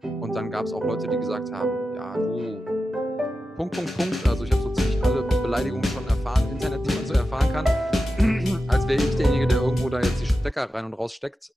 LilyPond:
<<
  \new Staff \with { instrumentName = "Upright piano" } { \time 4/4 \key e \phrygian \tempo 4 = 114 r8 g'8 a'8 b'8 b'4 b'4 | a'4 a'8 c''8 d''4. r8 | r8 g'8 a'8 b'8 b'4. r8 | r8 g'8 a'4 c''8 e''4 r8 |
r8 g'8 a'16. c''32 b'8 b'4. r8 | }
  \new Staff \with { instrumentName = "Upright piano" } { \time 4/4 \key e \phrygian << { <e g b>8 r4 <e g b>8 r2 | <f a d'>1 | <g b d'>4. r4 <g b d'>8 r4 | <a c' e'>8 r2. <g b e'>8~ |
<g b e'>4 r2. | } \\ { r8 g8 a8 r8 b4 b4 | r4 a8 c'8 d'4. r8 | r8 g8 a8 b8 b4. r8 | r8 g8 a4 c'8 e'4 r8 |
r8 g8 a8 b8 b4. r8 | } >> }
  \new Staff \with { instrumentName = "Upright bass" } { \clef bass \time 4/4 \key e \phrygian r1 | r1 | g,,8 g,,8 g,,8 g,,8 g,,8 g,8 g,,8 g,,8 | a,,8 a,,8 a,,8 a,,8 a,,8 a,8 a,,8 e,,8~ |
e,,8 e,,8 e,,8 e,,8 e,,8 e,8 e,,8 g,,8 | }
  \new DrumStaff \with { instrumentName = "Drums" } \drummode { \time 4/4 r4 r4 r4 r4 | r4 r4 r4 sn16 sn16 sn16 sn16 | <hh bd>8 <hh bd>8 <hh sn>8 <hh bd>8 <hh bd>8 hh8 <hh sn>8 <hh bd>8 | <hh bd>8 hh8 <hh sn>8 <hh bd>8 <hh bd>8 <hh bd>8 <hh sn>16 hh16 <hh bd>8 |
hh8 <hh bd>8 <hh sn>8 <hh bd>8 <hh bd>8 hh8 <hh sn>8 <hh bd>8 | }
>>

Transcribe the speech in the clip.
und dann gab es auch Leute, die gesagt haben, ja, du, Punkt, Punkt, Punkt. Also ich habe so ziemlich alle Beleidigungen schon erfahren im Internet, die man so erfahren kann. Als wäre ich derjenige, der irgendwo da jetzt die Stecker rein und raus steckt.